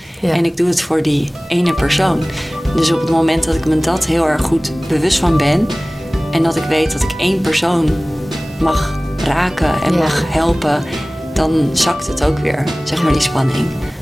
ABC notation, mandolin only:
X:1
M:4/4
L:1/8
Q:"Swing" 1/4=138
K:G
V:1 name="Mandolin"
z6 e d | g2 e d d B2 B | c c e4- e z | d2 e2 d2 f g |
b4 z2 e d | g2 e d d B2 B | c c e4 d c | f2 e d f e2 f |]